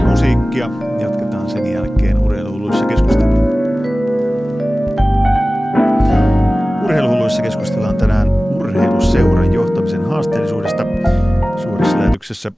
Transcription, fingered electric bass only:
X:1
M:4/4
L:1/16
Q:"Swing 16ths" 1/4=79
K:Ablyd
V:1 name="Fingered electric bass" clef=bass
B,,,2 z8 A,,,2 z3 A,,, | =A,,,2 z8 G,,,2 z3 G,,, | A,,,2 z8 _G,,,2 z3 =E,,, | F,,,2 z8 F,,,2 z3 =A,,, |]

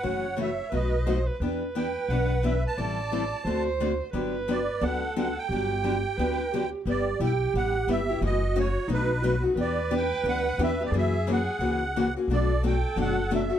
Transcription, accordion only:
X:1
M:4/4
L:1/8
Q:"Swing" 1/4=176
K:G
V:1 name="Accordion"
f2 e2 ^d3 z | z2 g2 f2 e a- | a4- a z3 | z2 d2 f2 f g- |
g6- g z | d2 g2 f2 e2 | _e2 ^c2 B3 z | d2 g2 f2 e d |
e2 f4- f z | d2 g2 f2 e2 |]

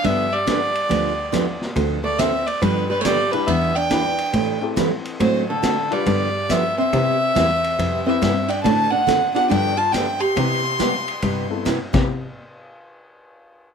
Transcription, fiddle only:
X:1
M:4/4
L:1/16
Q:"Swing" 1/4=140
K:C
V:1 name="Fiddle"
e2 d12 z2 | z2 d2 e2 d2 B2 B3/2 _d/2 =d2 B2 | e2 g8 z6 | c2 A4 d6 e2 e2- |
e8- e2 e4 g2 | a2 ^f4 f2 g2 a2 g2 c'2- | c'12 z4 | z16 |]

